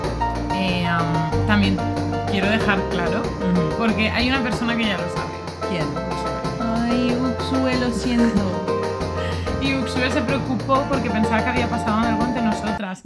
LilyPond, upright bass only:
\new Staff \with { instrumentName = "Upright bass" } { \clef bass \time 4/4 \key f \mixolydian \tempo 4 = 94 bes,,8. f,16 bes,,8. aes,,16 g,,8. g,,16 g,,8. g,,16 | c,8. g,16 c,8. ees,16 f,8 d,8 ees,8 f,8 | \key f \major f,4 c,4 c,8. c,16 f,4 | c,4 g,4 f,8. c,16 f,4 |
bes,,4 f,4 f,8. f,16 d,4 | }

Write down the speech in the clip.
eh, am, también quiero dejar claro, porque hay una persona que ya lo sabe, ¿Quién? Uxue. Ay, Uxue, lo siento. Y Uxue se preocupó porque pensaba que había pasado algo entre nosotras.